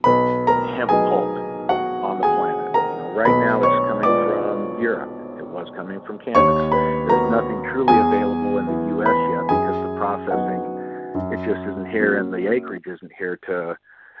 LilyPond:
<<
  \new Staff \with { instrumentName = "Grand piano" } { \time 4/4 \key fis \mixolydian \tempo 4 = 76 <b' b''>8 <ais' ais''>8 <gis' gis''>4 \tuplet 3/2 { <fis' fis''>4 <gis' gis''>8~ <gis' gis''>8 <ais' ais''>4 } | <b' b''>8 <cis'' cis'''>8 <d'' d'''>2. | <cis'' cis'''>8 <b' b''>8 <ais' ais''>4 <gis' gis''>4. <b' b''>8 | <gis' gis''>4 <fis' fis''>2~ <fis' fis''>8 r8 | }
  \new Staff \with { instrumentName = "Grand piano" } { \time 4/4 \key fis \mixolydian b,,4 <fis b dis'>2. | b,,4 <gis b f'>2. | dis,4 <b fis'>4 e,4 <b e'>4 | fis,4 <fis b dis'>4 fis,4 <fis ais cis'>4 | }
>>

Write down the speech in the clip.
hemp pulp on the planet. You know, right now it's coming from Europe. It was coming from Canada. There's nothing truly available in the U.S. yet because the processing, it just isn't here, and the acreage isn't here to